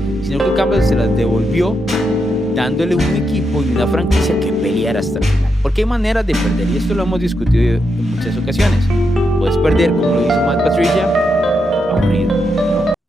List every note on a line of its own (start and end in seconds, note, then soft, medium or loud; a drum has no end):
0.00 0.72 G1 medium
0.00 0.76 F3 soft
0.00 0.71 G3 soft
0.00 0.76 A#3 soft
0.00 0.40 C4 soft
0.00 0.38 D4 soft
0.00 0.38 G4 soft
0.40 0.77 C4 medium
0.40 1.85 G4 medium
0.40 1.85 A4 medium
0.40 1.85 C5 medium
0.71 2.97 G3 soft
0.71 1.92 A3 soft
0.76 2.95 A1 medium
0.76 1.92 C4 soft
0.76 brush sweep soft
0.81 1.92 D#4 soft
1.88 brush sweep soft
1.88 snare soft
1.88 hi-hat pedal soft
1.93 2.97 A3 soft
1.93 2.98 C4 medium
1.93 2.98 D#4 soft
1.93 3.71 A4 medium
2.96 4.07 D2 medium
2.96 5.20 D3 medium
2.96 4.15 A3 soft
2.96 5.22 C4 soft
2.96 brush sweep soft
2.96 snare soft
3.01 4.16 D4 medium
3.76 4.12 G3 soft
3.76 4.11 G4 medium
4.10 5.18 D2 medium
4.10 brush sweep soft
4.10 snare soft
4.10 hi-hat pedal soft
4.16 4.58 A3 soft
4.16 4.59 D4 soft
4.16 4.58 F#4 soft
4.16 4.58 A4 medium
5.21 7.41 G1 medium
5.21 brush sweep soft
5.21 snare soft
6.33 9.68 F3 soft
6.33 8.17 A3 soft
6.33 9.70 A#3 soft
6.33 9.69 D4 medium
6.33 brush sweep soft
6.33 snare soft
6.33 hi-hat pedal medium
7.46 8.54 A#1 medium
7.46 brush sweep soft
8.18 9.69 A3 soft
8.18 9.71 C4 soft
8.59 9.67 F#1 medium
8.59 brush sweep soft
8.59 snare soft
8.59 hi-hat pedal soft
8.90 9.28 F4 medium
9.16 9.43 G4 medium
9.47 9.68 A4 medium
9.69 11.92 D2 medium
9.69 11.90 F3 soft
9.69 11.96 A3 soft
9.69 11.97 A#3 soft
9.69 11.97 D4 medium
9.69 brush sweep soft
9.76 10.09 A#4 medium
10.03 10.41 D5 medium
10.30 10.56 F5 medium
10.59 10.80 D#5 medium
10.83 brush sweep soft
10.83 snare soft
10.83 hi-hat pedal soft
10.88 11.22 D5 medium
11.15 11.54 D#5 medium
11.43 11.69 C5 medium
11.73 11.94 A#4 medium
11.92 12.94 F3 soft
11.92 12.94 G#3 soft
11.97 12.94 G1 medium
11.97 12.94 B3 soft
11.97 brush sweep soft
12.02 12.94 D4 soft
12.02 12.36 B4 medium
12.30 12.68 C5 medium
12.58 12.83 D5 medium
12.87 12.94 D#5 medium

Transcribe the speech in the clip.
sino que Campbell se las devolvió dándole un equipo y una franquicia que peleara hasta el final. Porque hay maneras de perder y esto lo hemos discutido en muchas ocasiones. Puedes perder como lo hizo Matt Patricia, aburrido, ¿no?